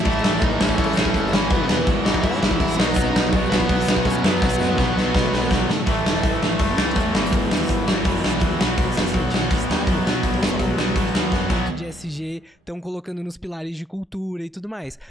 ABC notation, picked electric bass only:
X:1
M:4/4
L:1/8
Q:1/4=165
K:Bmix
V:1 name="Picked electric bass" clef=bass
A,,, A,,, A,,, A,,, A,,, A,,, F,,, G,,, | G,,, D,, G,,, G,,, G,, G,,, A,,, B,,, | B,,, B,,, B,,, B,,, B,,, z B,, F,, | B,,, F,, B,,, B,,, B,, B,,, B,,, A,, |
A,,, E,,, A,,, A,,, F,,, C,, E,, G,,, | G,,, D,, G,,, G,,, F,,, B,,, D,, B,,, | B,,, F,,, B,,, B,,, A,,, D,, F,, B,, | B,,, F,,, B,,, B,,, A,,, D,, F,, B,,, |
z8 |]